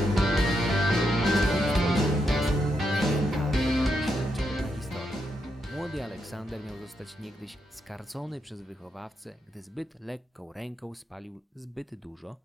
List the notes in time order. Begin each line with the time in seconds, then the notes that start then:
Already playing: G1 G2 F4 A4 B4 D5
0.17 G1 G2 G3, kick
0.37 A#1 A#2 A#3, kick, open hi-hat
0.69 G1 G2 G3
0.89 A#1 A#2 A#3, snare
1.22 G1 G2 G3, snare
1.34 snare
1.42 D2 D3 D4 F#4 A4 C5 E5, kick, open hi-hat
1.75 F2 F3 F4, kick
1.94 D2 D3, snare, open hi-hat
2.28 D2 D3 D4, kick
2.47 D2 D3, kick, open hi-hat
2.80 G2 G3 G4
3.00 D2 D3, snare, open hi-hat
3.33 D2 D3
3.53 C2 C3 C4 G4 A#4 D5 E5, kick, open hi-hat
3.86 D#2 D#3 D#4, kick
4.06 C2 C3, snare, open hi-hat
4.39 C2 C3 C4, kick
4.58 C2 C3, kick, open hi-hat
4.90 F2 F3 F4
5.11 C2 C3, snare, open hi-hat
5.43 C2 C3
5.63 G1 G2 G3 A4 B4 D5 F5, kick, open hi-hat
5.96 A#1 A#2 A#3, kick
6.15 G1 G2, snare, open hi-hat
6.48 G1 G2 G3, kick
6.69 A#1 A#2 A#3, kick, open hi-hat
7.00 G1 G2 G3
7.19 A#1 A#2 A#3, open hi-hat
7.23 snare
7.54 G1 G2 G3, kick
7.73 G1 G2 G3, kick, open hi-hat
8.05 A#1 A#2 A#3
8.24 G1 G2, open hi-hat
8.28 snare
8.58 G1 G2 G3, kick
8.76 A#1 A#2 A#3
8.81 snare
8.97 snare
9.10 G1 G2 G3
9.21 high tom
9.31 A#1 A#2 A#3, mid tom
9.63 G1 G2 G3, floor tom
9.74 floor tom